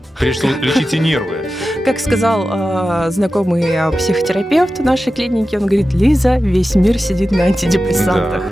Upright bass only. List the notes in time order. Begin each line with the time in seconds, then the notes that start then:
Already playing: D2
0.19 E2
1.12 F2
2.06 G2
2.98 F#2
3.92 E2
4.83 D2
5.77 C2
6.70 A1
7.62 G1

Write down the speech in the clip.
прежде всего лечите нервы. Как сказал э, знакомый а, психотерапевт нашей клинике, он говорит, Лиза, весь мир сидит на антидепрессантах.